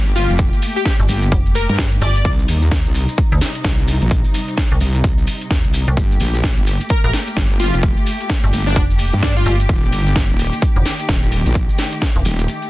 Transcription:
Already playing: G1 A3 A#3 G4
0.06 closed hi-hat, maracas
0.16 F4, open hi-hat, maracas
0.30 F1, closed hi-hat, maracas
0.38 kick, closed hi-hat, maracas
0.53 closed hi-hat, maracas
0.62 open hi-hat, maracas
0.76 G4, closed hi-hat, maracas
0.85 G4, kick, snare, closed hi-hat, maracas
1.00 G1, closed hi-hat, maracas
1.08 G1, open hi-hat, maracas
1.23 closed hi-hat, maracas
1.32 F1, kick, closed hi-hat, maracas
1.46 closed hi-hat, maracas
1.55 A#4, open hi-hat, maracas
1.69 G2 A#4, closed hi-hat, maracas
1.78 kick, snare, closed hi-hat, maracas
1.92 closed hi-hat, maracas
2.01 G1 D5, open hi-hat, maracas
2.16 closed hi-hat, maracas
2.25 C2 C3 G3 D#4, kick, closed hi-hat, maracas
2.39 maracas
2.48 D#2, open hi-hat, maracas
2.62 closed hi-hat, maracas
2.71 kick, snare, closed hi-hat, maracas
2.86 C2, closed hi-hat, maracas
2.95 open hi-hat, maracas
3.09 closed hi-hat, maracas
3.18 kick, closed hi-hat, maracas
3.32 D2, closed hi-hat, maracas
3.41 snare, open hi-hat, maracas
3.55 closed hi-hat, maracas
3.64 C2, kick, snare, closed hi-hat, maracas
3.79 closed hi-hat, maracas
3.88 open hi-hat, maracas
4.01 A#1, closed hi-hat, maracas
4.11 kick, closed hi-hat, maracas
4.25 closed hi-hat, maracas
4.34 open hi-hat, maracas
4.48 closed hi-hat, maracas
4.57 kick, snare, closed hi-hat, maracas
4.71 C2, closed hi-hat, maracas
4.81 C2, open hi-hat, maracas
4.95 closed hi-hat, maracas
5.04 C2, kick, closed hi-hat, maracas
5.18 closed hi-hat, maracas
5.27 open hi-hat, maracas
5.41 closed hi-hat, maracas
5.51 D#2, kick, snare, closed hi-hat, maracas
5.64 C2, closed hi-hat, maracas
5.74 open hi-hat, maracas
5.87 C2, closed hi-hat, maracas
5.97 G1 A3 A#3 G4, kick, closed hi-hat, maracas
6.11 maracas
6.20 A#1, open hi-hat, maracas
6.34 closed hi-hat, maracas
6.43 kick, snare, closed hi-hat, maracas
6.57 G1, closed hi-hat, maracas
6.67 open hi-hat, maracas
6.81 closed hi-hat, maracas
6.89 A#4, kick, closed hi-hat, maracas
7.04 A1 A#4, closed hi-hat, maracas
7.13 snare, open hi-hat, maracas
7.27 closed hi-hat, maracas
7.36 G1, kick, snare, closed hi-hat, maracas
7.51 closed hi-hat, maracas
7.59 F4, open hi-hat, maracas
7.74 F1, closed hi-hat, maracas
7.83 kick, closed hi-hat, maracas
7.97 closed hi-hat, maracas
8.06 open hi-hat, maracas
8.20 closed hi-hat, maracas
8.29 kick, snare, closed hi-hat, maracas
8.43 G1, closed hi-hat, maracas
8.53 G1, open hi-hat, maracas
8.67 D4, closed hi-hat, maracas
8.76 F1, kick, closed hi-hat, maracas
8.90 closed hi-hat, maracas
8.99 open hi-hat, maracas
9.13 G2, closed hi-hat, maracas
9.23 D4, kick, snare, closed hi-hat, maracas
9.37 F4, closed hi-hat, maracas
9.46 G1 F4, open hi-hat, maracas
9.60 closed hi-hat, maracas
9.69 D#1 D#3 A#3, kick, closed hi-hat, maracas
9.83 maracas
9.92 G1, open hi-hat, maracas
10.06 closed hi-hat, maracas
10.16 kick, snare, closed hi-hat, maracas
10.30 D#1, closed hi-hat, maracas
10.39 open hi-hat, maracas
10.53 closed hi-hat, maracas
10.62 kick, closed hi-hat, maracas
10.76 F1, closed hi-hat, maracas
10.86 snare, open hi-hat, maracas
11.00 closed hi-hat, maracas
11.09 D#1, kick, snare, closed hi-hat, maracas
11.23 closed hi-hat, maracas
11.32 open hi-hat, maracas
11.46 A#1, closed hi-hat, maracas
11.55 A3, kick, closed hi-hat, maracas
11.69 closed hi-hat, maracas
11.78 snare, open hi-hat, maracas
11.92 closed hi-hat, maracas
12.01 kick, snare, closed hi-hat, maracas
12.16 D#1, closed hi-hat, maracas
12.25 D#1, open hi-hat, maracas
12.39 closed hi-hat, maracas
12.48 closed hi-hat, maracas
12.62 closed hi-hat, maracas

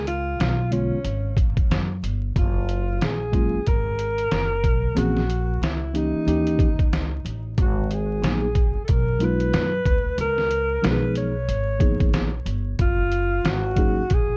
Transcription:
Already playing: C#2
0.07 F4, closed hi-hat
0.40 B1, snare, closed hi-hat
0.71 D3 G#3 B3 C#4 F4, closed hi-hat
0.91 muted upright bass stroke
1.04 G#1, closed hi-hat
1.37 kick, closed hi-hat
1.57 kick, closed hi-hat
1.70 F#2, snare, closed hi-hat
2.03 G1, closed hi-hat
2.36 F#1 F4, kick, closed hi-hat
2.69 closed hi-hat
3.01 A#1 G#4, snare, closed hi-hat
3.32 F#3 G#3 A#3 C#4 F4, kick, closed hi-hat
3.53 muted upright bass stroke
3.66 G#1 A#4, kick, closed hi-hat
3.99 closed hi-hat
4.18 closed hi-hat
4.32 F#1, snare, closed hi-hat
4.64 B1, kick, closed hi-hat
4.95 A#1 E3 A#3 C4 C#4 F#4 G#4, closed hi-hat
5.17 snare
5.30 closed hi-hat
5.62 C#2 E4, snare, closed hi-hat
5.93 E3 A#3 C#4 D#4 G4, closed hi-hat
6.14 muted upright bass stroke
6.26 D#2 E3 A#3 C#4 D#4 G4, closed hi-hat
6.47 closed hi-hat
6.59 kick, closed hi-hat
6.79 kick, closed hi-hat
6.93 C#2, snare, closed hi-hat
7.25 A1, closed hi-hat
7.58 G#1, kick, closed hi-hat
7.62 F#4
7.91 G#4, closed hi-hat
8.22 A#1 F#3 A#3 B3 D#4 G#4, snare, closed hi-hat
8.55 kick, closed hi-hat
8.75 muted upright bass stroke
8.84 A4, closed hi-hat
8.89 B1 A#4, kick
9.19 F#3 G#3 B3 D#4 F4, closed hi-hat
9.24 B4
9.40 closed hi-hat
9.53 F#2, snare, closed hi-hat
9.86 D2, kick, closed hi-hat
10.18 C#2 A#4, closed hi-hat
10.38 snare
10.51 closed hi-hat
10.82 B1 F3 G#3 B3 D#4 F#4 B4, snare, closed hi-hat
10.91 G#4
11.15 C#5, closed hi-hat
11.48 G#1, closed hi-hat
11.79 F3 A#3 B3 D#4 G#4, kick, closed hi-hat
12.00 kick, closed hi-hat
12.14 A#1, snare, closed hi-hat
12.45 G1, closed hi-hat
12.79 F#1 F4, kick, closed hi-hat
13.12 closed hi-hat
13.44 G#1, snare, closed hi-hat
13.49 F#4
13.76 F#3 A#3 C#4 D#4 G#4, kick, closed hi-hat
13.95 muted upright bass stroke
14.10 A#1 G#4, kick, closed hi-hat

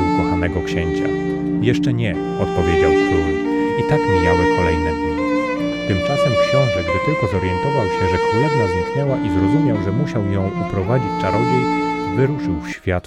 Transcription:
Already playing: G1 F3 A#3 D4 A4
0.14 F3 A#3 D4
0.42 D2 G4
0.70 F3 A#3 D4
0.98 F3 A#3 D4
1.26 F3 A#3 D4
1.54 F3 A#3 D4
1.83 F3 A#3 D4
2.12 A#1 G4
2.41 G3 A#3 D4
2.71 G3 A#3 D4
3.00 G3 A#3 D4
3.29 G3 A#3 D4
3.45 A#4
3.59 G3 A#3 D4
3.88 A#1
4.16 G3 A#3 D4
4.45 G3 A#3 D4
4.72 G3 A#3
4.78 D4
5.03 G3 A#3 D4
5.18 C5
5.31 G3 A#3 D4
5.59 A#1 D5
5.88 G3 C4 E4
6.15 G3 C4 E4
6.44 G3 C4 E4
6.74 G3 C4 E4
6.88 C5
7.02 G3 C4 E4
7.31 A#1 A#4
7.61 G3 C4 E4
7.91 G3 C4 E4
8.21 G3 C4 E4
8.50 G3 C4 E4
8.79 G3 C4 E4
9.07 A1 D4
9.36 F3 C4
9.66 F3 C4
9.75 E4
9.95 F3 C4
10.24 F3 C4
10.40 F4
10.55 F3 C4
10.85 A#1 A4
11.16 F3 A#3 D4
11.49 F3 A#3 D4
11.79 F3 A#3 D4
12.11 F3 A#3 D4
12.26 D4
12.43 F3 A#3 D4

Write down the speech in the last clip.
ukochanego księcia. Jeszcze nie, odpowiedział król. I tak mijały kolejne dni. Tymczasem książę, gdy tylko zorientował się, że królewna zniknęła i zrozumiał, że musiał ją uprowadzić czarodziej, wyruszył w świat